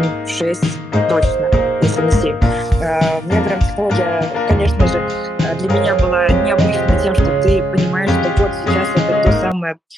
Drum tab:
HH |x-x-x-x-x-x-x-x-|x-x-x-x-x-x-----|x-x-x-x-x-x-x-x-|x-x-x-x-x-x-x-x-|
SD |----o--o----o---|----o--o----o---|----o--o----o---|----o--o----o---|
T2 |----------------|--------------o-|----------------|----------------|
FT |----------------|---------------o|----------------|----------------|
BD |--------o-o---o-|o-o-----o-------|o-------o-o---o-|o-o-----o-----o-|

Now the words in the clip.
шесть точно если не 7. А, мне прям технология, конечно же, для меня была необычной тем, что ты понимаешь, что вот сейчас это то самое,